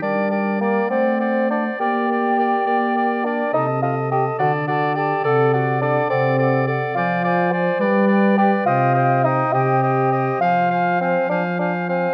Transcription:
<<
  \new Staff \with { instrumentName = "Flute" } { \time 6/8 \key g \minor \tempo 4. = 69 g''8 g''8 g''8 fis''8 fis''8 fis''8 | g''8 g''8 g''8 g''8 g''8 g''8 | a''8 a''8 a''8 a''8 a''8 a''8 | fis''8 fis''8 fis''8 fis''8 fis''8 fis''8 |
\key c \minor aes''8 aes''8 aes''8 g''8 g''8 g''8 | g''8 g''8 g''8 g''8 g''8 g''8 | aes''8 aes''8 aes''8 aes''8 aes''8 aes''8 | }
  \new Staff \with { instrumentName = "Oboe" } { \time 6/8 \key g \minor d''8 d''8 d''8 d''8 d''8 d''8 | d''8 d''8 d''8 d''8 d''8 d''8 | ees''8 ees''8 ees''8 d''8 d''8 d''8 | d''8 d''8 d''8 d''8 d''8 d''8 |
\key c \minor d''8 d''8 d''8 d''8 d''8 d''8 | ees''8 ees''8 ees''8 ees''8 ees''8 ees''8 | f''8 f''8 f''8 f''8 f''8 f''8 | }
  \new Staff \with { instrumentName = "Clarinet" } { \time 6/8 \key g \minor bes'8 bes'8 bes'8 c''8 c''8 c''8 | bes'8 bes'8 bes'8 bes'8 bes'8 bes'8 | a'8 a'8 a'8 a'8 a'8 a'8 | a'8 a'8 a'8 a'8 a'8 a'8 |
\key c \minor c''8 c''8 c''8 b'8 b'8 b'8 | c''8 c''8 c''8 c''8 c''8 c''8 | c''8 c''8 c''8 c''8 c''8 c''8 | }
  \new Staff \with { instrumentName = "Bassoon" } { \time 6/8 \key g \minor d'4 bes8 c'4 d'8 | g'2~ g'8 d'8 | ees'8 f'8 g'8 fis'8 fis'8 g'8 | a'8 fis'8 d'8 c'4 r8 |
\key c \minor f'4 c''8 b'4 g'8 | f'4 ees'8 g'4. | f'4 c'8 d'8 d'8 c'8 | }
  \new Staff \with { instrumentName = "French horn" } { \clef bass \time 6/8 \key g \minor g4. a4. | bes4. bes4. | c4. d4. | c4. c4. |
\key c \minor f4. g4. | c4. c4. | f4. f4. | }
>>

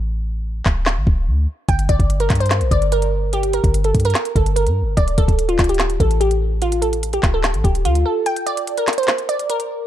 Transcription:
<<
  \new Staff \with { instrumentName = "Synth pluck" } { \time 4/4 \key d \phrygian \tempo 4 = 146 r1 | g''8 d''8. bes'8 c''8. d''8 bes'4 | g'8 bes'8. a'8 bes'8. a'8 bes'4 | d''8 a'8. f'8 g'8. a'8 g'4 |
f'8 a'8. g'8 a'8. g'8 f'8 a'8 | g''8 d''8. bes'8 c''8. d''8 bes'4 | }
  \new Staff \with { instrumentName = "808-style bass" } { \clef bass \time 4/4 \key d \phrygian a,,4. d,,8. a,,16 d,,8 d,8 r8 | g,,8 g,,16 g,,8. g,8. bes,,16 g,,4.~ | g,,8. g,,8. g,8 r8 g,,8. g,16. g,,16. | d,,8 d,,16 d,,8. d,,4 a,,4.~ |
a,,4. d,,8. a,,16 d,,8 d,8 r8 | r1 | }
  \new DrumStaff \with { instrumentName = "Drums" } \drummode { \time 4/4 r4 r8 <hc bd sn>8 <hc sn>8 bd8 r4 | <hh bd>16 hh16 <hh bd>16 <hh bd>16 hh16 hh16 <hc hh bd sn>32 hh32 hh32 hh32 <hc hh sn>16 hh16 <hh bd>16 hh16 hh16 hh8. | hh16 hh16 hh16 <hh bd>16 hh16 hh16 <hh bd>32 hh32 hh32 hh32 <hc hh sn>16 hh16 <hh bd>16 hh16 hh16 hh8. | <hh bd>16 hh16 <hh bd>16 <hh bd>16 hh16 hh16 <hc hh bd sn>32 hh32 hh32 hh32 <hc hh sn>16 hh16 <hh bd>16 hh16 hh16 hh8. |
hh16 hh16 hh16 hh16 hh16 hh16 <hc hh bd sn>8 <hc hh sn>16 hh16 <hh bd>16 hh16 hh16 hh8. | hh16 hh16 hh16 hh16 hh16 hh16 <hc hh sn>32 hh32 hh32 hh32 <hc hh sn>16 hh16 hh16 hh16 hh16 hh8. | }
>>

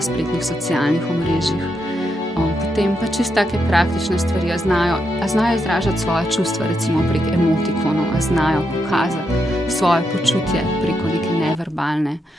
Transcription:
<<
  \new Staff \with { instrumentName = "Violin section" } { \time 12/8 \key d \lydian \tempo 4. = 104 d''8 d''8 d''8 d''8 d''8 d''8 cis''8 cis''8 cis''8 cis''8 cis''8 cis''8 | d''8 d''8 d''8 d''8 d''8 d''8 b'8 b'8 b'8 b'8 b'8 b'8 | d''8 d''8 d''8 d''8 d''8 d''8 cis''8 cis''8 cis''8 cis''8 cis''8 cis''8 | b'8 b'8 b'8 b'8 b'8 b'8 c''8 c''8 c''8 c''8 c''8 c''8 |
d''8 d''8 d''8 d''8 d''8 d''8 cis''8 cis''8 cis''8 cis''8 cis''8 cis''8 | }
  \new Staff \with { instrumentName = "Violin section" } { \time 12/8 \key d \lydian b'8 b'8 b'8 b'8 b'8 b'8 a'8 a'8 a'8 a'8 a'8 a'8 | a'8 a'8 a'8 a'8 a'8 a'8 gis'8 gis'8 gis'8 gis'8 gis'8 gis'8 | a'8 a'8 a'8 a'8 a'8 a'8 a'8 a'8 a'8 a'8 a'8 a'8 | gis'8 gis'8 gis'8 gis'8 gis'8 gis'8 g'8 g'8 g'8 g'8 g'8 g'8 |
b'8 b'8 b'8 b'8 b'8 b'8 a'8 a'8 a'8 a'8 a'8 a'8 | }
  \new Staff \with { instrumentName = "Viola section" } { \time 12/8 \key d \lydian fis'8 fis'8 fis'8 fis'8 fis'8 fis'8 fis'8 fis'8 fis'8 fis'8 fis'8 fis'8 | fis'8 fis'8 fis'8 fis'8 fis'8 fis'8 e'8 e'8 e'8 e'8 e'8 e'8 | fis'8 fis'8 fis'8 fis'8 fis'8 fis'8 e'8 e'8 e'8 e'8 e'8 e'8 | e'8 e'8 e'8 e'8 e'8 e'8 e'8 e'8 e'8 e'8 e'8 e'8 |
fis'8 fis'8 fis'8 fis'8 fis'8 fis'8 fis'8 fis'8 fis'8 fis'8 fis'8 fis'8 | }
  \new Staff \with { instrumentName = "French horn section" } { \time 12/8 \key d \lydian << { d'2. cis'2. | fis'2. e'2. | fis'2. cis'2. | e'1. |
d'2. cis'2. | } \\ { fis2. a2.~ | a2. gis2. | a1. | gis2. g2. |
fis2. a2. | } >> }
  \new Staff \with { instrumentName = "Cello section" } { \clef bass \time 12/8 \key d \lydian b,4. b,4. fis,4. fis,4. | d,4. d,4. e,4. e,4. | d,4. d,4. a,4. a,4. | e,8 e,8 e,8 e,8 e,8 e,8 c8 c8 c8 c8 c8 c8 |
b,8 b,8 b,8 b,8 b,8 b,8 fis,8 fis,8 fis,8 fis,8 fis,8 fis,8 | }
  \new Staff \with { instrumentName = "Double bass section" } { \clef bass \time 12/8 \key d \lydian b,,4 r2 fis,,4 r2 | d,4 r2 e,,4 r2 | d,4 r2 a,,4 r2 | e,,8 r2 r8 c,8 r2 r8 |
b,,8 r2 r8 fis,,8 r2 r8 | }
>>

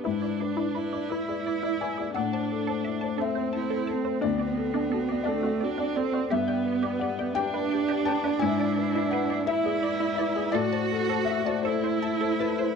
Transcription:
<<
  \new Staff \with { instrumentName = "Felt piano" } { \time 6/8 \key a \dorian \tempo 4. = 57 << { b'4. b'4 gis''8 | fis''4. e''4. | d''4. d''4 r8 | e''4 fis''8 g''4 a''8 |
gis''4 fis''8 e''4 e''8 | d''4 e''16 d''16 c''4 b'8 | } \\ { gis,16 d''16 b'16 d''16 e'16 d''8 d''16 e'16 d''16 b'16 d''16 | a,16 c''16 a'16 c''16 e'16 c''16 a'16 c''16 e'16 c''16 a'16 c''16 | d,16 d''16 a'16 d''16 fis'16 d''16 a'16 d''16 fis'16 d''16 a'16 d''16 | g,16 d''16 b'16 d''16 g'16 d''16 b'16 d''16 g'16 d''16 b'16 d''16 |
gis,16 d''16 b'16 d''16 e'16 d''16 b'16 d''16 e'16 d''16 b'16 d''16 | a,16 c''16 a'16 c''16 e'16 c''16 a'8 e'16 c''16 a'16 c''16 | } >> }
  \new Staff \with { instrumentName = "Synth pluck" } { \time 6/8 \key a \dorian e'16 d''16 r16 e'16 b'16 d''16 e'16 gis'16 d''16 e'16 d''16 gis'16 | a'16 a''16 r16 a'16 e''16 a''16 a'16 c''16 a''16 a'16 a''16 c''16 | d'16 d''16 r16 d'16 a'16 d''16 d'16 fis'16 d''16 d'16 d''16 fis'16 | g'16 g''16 r16 g'16 d''16 g''16 g'16 b'16 g''16 g'16 g''16 b'16 |
e'16 d''16 r16 e'16 b'16 d''16 e'16 gis'16 d''16 e'16 d''16 gis'16 | a'16 a''16 r16 a'16 e''16 a''16 a'16 c''16 a''16 a'16 a''16 c''16 | }
  \new Staff \with { instrumentName = "Cello" } { \time 6/8 \key a \dorian e'8 d'8 e'2 | d'4. c'8 e'8 c'8~ | c'2. | b4. d'4.~ |
d'4. e'4. | fis'4. e'4. | }
  \new Staff \with { instrumentName = "Viola" } { \time 6/8 \key a \dorian d'4. e'4. | d'4. c'4. | b4. a8 d'8 c'8 | b4. d'4. |
e'4. e'4. | fis'4. e'4. | }
>>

